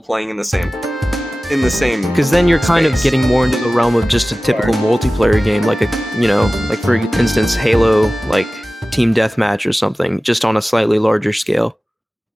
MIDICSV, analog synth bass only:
0, 0, Header, 1, 2, 480
1, 0, Start_track
1, 0, Key_signature, -2, "minor"
1, 0, Tempo, 600000
1, 424, Time_signature, 4, 2, 24, 8
1, 9563, End_track
2, 0, Start_track
2, 0, Title_t, "Analog synth bass"
2, 0, Program_c, 0, 38
2, 426, Note_on_c, 0, 29, 110
2, 549, Note_off_c, 0, 29, 0
2, 821, Note_on_c, 0, 31, 86
2, 888, Note_off_c, 0, 31, 0
2, 1148, Note_on_c, 0, 29, 47
2, 1209, Note_off_c, 0, 29, 0
2, 1299, Note_on_c, 0, 29, 89
2, 1367, Note_off_c, 0, 29, 0
2, 1387, Note_on_c, 0, 33, 108
2, 1510, Note_off_c, 0, 33, 0
2, 1628, Note_on_c, 0, 41, 108
2, 1751, Note_off_c, 0, 41, 0
2, 1866, Note_on_c, 0, 29, 103
2, 2058, Note_off_c, 0, 29, 0
2, 2103, Note_on_c, 0, 33, 92
2, 2228, Note_off_c, 0, 33, 0
2, 2345, Note_on_c, 0, 29, 111
2, 2469, Note_off_c, 0, 29, 0
2, 2744, Note_on_c, 0, 33, 88
2, 2810, Note_off_c, 0, 33, 0
2, 3069, Note_on_c, 0, 29, 50
2, 3130, Note_off_c, 0, 29, 0
2, 3219, Note_on_c, 0, 29, 87
2, 3287, Note_off_c, 0, 29, 0
2, 3550, Note_on_c, 0, 33, 53
2, 3610, Note_off_c, 0, 33, 0
2, 3706, Note_on_c, 0, 33, 86
2, 3771, Note_off_c, 0, 33, 0
2, 4025, Note_on_c, 0, 29, 101
2, 4149, Note_off_c, 0, 29, 0
2, 4184, Note_on_c, 0, 32, 98
2, 4250, Note_off_c, 0, 32, 0
2, 4265, Note_on_c, 0, 31, 108
2, 4389, Note_off_c, 0, 31, 0
2, 4660, Note_on_c, 0, 34, 92
2, 4727, Note_off_c, 0, 34, 0
2, 4988, Note_on_c, 0, 31, 49
2, 5049, Note_off_c, 0, 31, 0
2, 5139, Note_on_c, 0, 31, 106
2, 5207, Note_off_c, 0, 31, 0
2, 5230, Note_on_c, 0, 38, 101
2, 5352, Note_off_c, 0, 38, 0
2, 5467, Note_on_c, 0, 43, 107
2, 5590, Note_off_c, 0, 43, 0
2, 5709, Note_on_c, 0, 31, 98
2, 5899, Note_off_c, 0, 31, 0
2, 5945, Note_on_c, 0, 34, 102
2, 6069, Note_off_c, 0, 34, 0
2, 6186, Note_on_c, 0, 31, 107
2, 6310, Note_off_c, 0, 31, 0
2, 6580, Note_on_c, 0, 36, 82
2, 6648, Note_off_c, 0, 36, 0
2, 6907, Note_on_c, 0, 34, 50
2, 6968, Note_off_c, 0, 34, 0
2, 7058, Note_on_c, 0, 34, 93
2, 7127, Note_off_c, 0, 34, 0
2, 7387, Note_on_c, 0, 38, 52
2, 7448, Note_off_c, 0, 38, 0
2, 7542, Note_on_c, 0, 38, 89
2, 7609, Note_off_c, 0, 38, 0
2, 7868, Note_on_c, 0, 34, 97
2, 7990, Note_off_c, 0, 34, 0
2, 8022, Note_on_c, 0, 32, 91
2, 8089, Note_off_c, 0, 32, 0
2, 9563, End_track
0, 0, End_of_file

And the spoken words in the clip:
playing in the same in the same. Because then you're kind Space. of getting more into the realm of just a typical multiplayer game, like a, you know, like for instance, Halo, like team deathmatch or something, just on a slightly larger scale.